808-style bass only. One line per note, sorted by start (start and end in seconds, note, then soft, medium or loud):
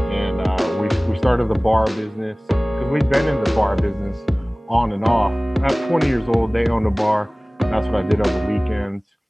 0.00 0.43 A#1 loud
0.91 1.15 F2 medium
1.23 1.60 A#1 loud
1.73 1.83 C2 medium
2.51 2.88 A#1 loud
3.01 3.35 A#1 medium
3.47 3.80 C2 medium
3.78 4.16 A#1 loud
4.28 4.52 A#1 medium
4.74 4.88 G#1 medium
5.06 5.54 C2 loud
6.02 6.26 F#1 medium
6.34 6.71 C2 loud
6.83 6.94 C#2 medium
7.61 7.99 C2 loud
8.11 8.46 C2 loud
8.57 8.81 C#2 medium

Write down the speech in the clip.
and uh, we we started the bar business because we'd been in the bar business on and off. At 20 years old, they owned a bar, and that's what I did on the weekends.